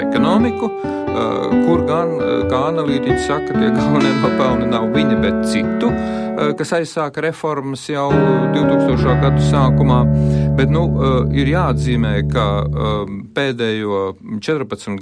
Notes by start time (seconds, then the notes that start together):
Already playing: A2 A3 C#4 E4
0.16 A3
0.39 G2 G4
0.84 D4
1.07 G2 G4
1.51 B3
1.74 G2
2.20 D4
2.42 G2
2.88 B3
3.09 D2 F#4
3.54 A3
3.77 D2 D4
4.00 E4
4.24 F#3
4.48 D2
4.94 A3
5.17 D2
5.64 F#3
5.88 D2 F#4
8.09 D#2 D#3 G3 C#4 D#4
8.63 C#4
8.88 D2
8.93 D3
8.98 F#3
9.03 A3
9.08 F#4